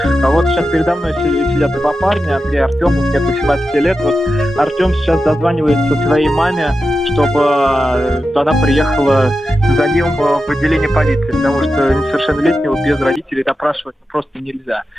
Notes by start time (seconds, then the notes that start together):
0.03 C#2 C#4 C#5
0.33 F4
0.44 F5
0.61 C#2 G#4
0.86 D#5
1.04 C#2
1.15 F4 F5
1.45 C2
1.72 G#4 C#5
2.00 F2
2.29 G#4
2.44 C#2
2.58 A#4
2.84 A#1 C#4 C#5
3.14 F4
3.25 F5
3.39 A#1 G5
3.43 G#4
3.68 F5
3.84 A#1
3.96 F4 D#5
4.26 G#1
4.38 C#5
4.56 G#4
4.84 C#2
5.12 G#4 G#5
5.26 A#1
5.40 A#4
5.67 A#1 C#4 F5
5.97 F4
6.09 G#5
6.24 A#1 G#4 A#5
6.52 G#5
6.68 A#1
6.80 F4 G5
7.09 G#1
7.22 F5
7.38 G#4
7.66 C#2
7.94 G#4
8.09 D#2
8.23 A#4
8.50 G#1 C4 G#5
8.78 D#4
8.92 F5
9.05 G#1 G#4 G#5
9.47 G#1 F5
9.62 F4 G5
9.91 F1
10.04 F5
10.18 G#4 D#5
10.47 C2 C#5
10.74 G#4 C5
10.89 G#1
11.05 A#4
11.31 D#2 C#4 C#5
11.61 D#4
11.73 F5
11.88 D#2 G4 D#5
12.30 D#2
12.43 D#4 C5 F5
12.72 C2 G5
13.02 F4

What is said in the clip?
А вот сейчас передо мной сидят два парня, Андрей и Артем, мне 18 лет. Вот Артем сейчас дозванивается своей маме, чтобы э, она приехала за ним в отделение полиции, потому что несовершеннолетнего без родителей допрашивать просто нельзя.